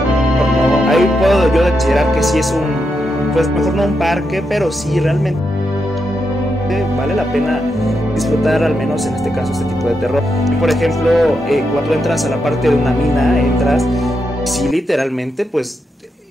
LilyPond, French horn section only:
\new Staff \with { instrumentName = "French horn section" } { \time 6/8 \key g \major \tempo 4. = 50 r4 <c' a'>16 r4 r16 <c' a'>16 r16 | r4 <d' a'>16 r4 r16 <d' a'>16 r16 | <g b>2. | <fis c'>2. |
<g b>2.~ | <g b>2. | }